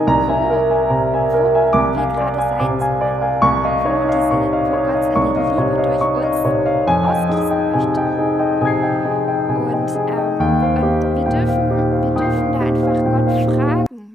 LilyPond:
<<
  \new Staff \with { instrumentName = "Grand piano" } { \time 4/4 \key f \minor \tempo 4 = 69 << { bes''8 r4. d'''8 r4. | des'''8 r2. r8 | aes''8 r4. <ees''' aes''' c''''>2 | g''8 r4. <ees''' g''' c''''>2 | } \\ { r16 <e'' gis''>16 bes'16 <e'' gis''>16 bes''16 <e'' gis''>16 bes'16 <e'' gis''>16 r16 <f'' aes''>16 d''16 <f'' aes''>16 d'''16 <f'' aes''>16 d''16 <f'' aes''>16 | r16 <ees'' f''>16 des''16 <ees'' f''>16 des'''16 <ees'' f''>16 des''16 <ees'' f''>16 des'''16 <ees'' f''>16 des''16 <ees'' f''>16 des'''16 <ees'' f''>16 des''16 <ees'' f''>16 | r16 <ees'' g''>16 aes'16 <ees'' g''>16 aes''16 <ees'' g''>16 aes'16 <ees'' g''>16 aes''16 <ees'' g''>16 aes'16 <ees'' g''>16 aes''16 <ees'' g''>16 aes'16 <ees'' g''>16 | r16 <c'' f''>16 g'16 <c'' f''>16 g''16 <c'' f''>16 g'16 <c'' f''>16 g''16 <c'' f''>16 g'16 <c'' f''>16 g''16 <c'' f''>16 g'16 <c'' f''>16 | } >> }
  \new Staff \with { instrumentName = "Grand piano" } { \clef bass \time 4/4 \key f \minor c,4 c4 c,4 c4 | c,8 ees'8 c8 ees'8 c,8 c8 ees'8 c8 | f,8 ees'8 c8 ees'8 c8 ees'8 c8 ees'8 | ees,8 ees'8 bes,8 ees'8 bes,8 ees'8 bes,8 ees'8 | }
>>